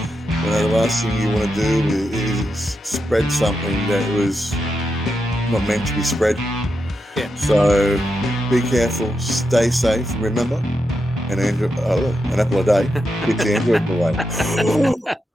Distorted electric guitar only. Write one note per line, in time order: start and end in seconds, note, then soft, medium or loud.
0.03 0.24 E2 medium
0.28 0.81 E2 loud
0.82 1.34 A#2 loud
1.34 1.60 G2 loud
1.61 1.87 D3 loud
1.88 2.09 E2 medium
2.13 2.39 B2 loud
2.40 2.61 E2 medium
2.93 3.14 E2 medium
3.19 3.45 D3 loud
3.46 3.72 E2 loud
3.71 4.24 A2 loud
4.24 4.46 E2 medium
4.52 5.04 E2 loud
5.04 5.57 A#2 loud
5.56 5.83 G2 loud
5.84 6.10 D3 loud
6.11 6.32 E2 medium
6.38 6.63 B2 loud
6.63 6.85 E2 medium
7.17 7.38 E2 medium
7.42 7.67 D3 medium
7.69 7.95 D3 loud
7.95 8.22 G2 medium
8.22 8.74 B2 loud
8.75 9.01 E2 medium
8.75 9.01 B2 medium
8.75 9.01 E3 medium
9.02 9.27 E2 medium
9.02 9.27 B2 medium
9.29 9.53 E2 medium
9.29 9.54 B2 medium
9.56 9.80 E2 medium
9.56 9.81 B2 medium
9.83 10.07 E2 medium
9.83 10.08 B2 loud
10.09 10.34 E2 medium
10.09 10.34 B2 medium
10.36 10.61 E2 medium
10.36 10.61 B2 medium
10.64 10.88 E2 medium
10.64 10.88 B2 medium
10.90 11.15 E2 medium
10.90 11.15 B2 medium
11.17 11.41 E2 medium
11.17 11.42 B2 medium
11.43 11.68 E2 medium
11.43 11.68 B2 medium
11.71 11.95 E2 medium
11.71 11.96 B2 medium
11.97 12.22 E2 medium
11.97 12.22 B2 medium
12.24 12.49 E2 medium
12.24 12.49 B2 medium
12.52 12.76 E2 medium
12.52 12.76 B2 medium
12.78 13.03 E2 medium
12.78 13.03 B2 medium
13.05 13.31 A2 medium
13.05 13.31 E3 medium
13.05 13.31 A3 medium
13.33 13.57 A2 medium
13.33 13.57 E3 medium
13.60 13.84 A2 medium
13.60 13.84 E3 medium
13.86 14.11 A2 medium
13.86 14.11 E3 medium
14.14 14.38 A2 medium
14.14 14.38 E3 medium
14.40 14.64 A2 medium
14.40 14.64 E3 medium
14.67 14.91 A2 medium
14.67 14.91 E3 medium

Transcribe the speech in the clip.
You know, the last thing you want to do is, is spread something that was not meant to be spread. Yeah. So be careful, stay safe. Remember, an Android, oh, an apple a day keeps the Android away.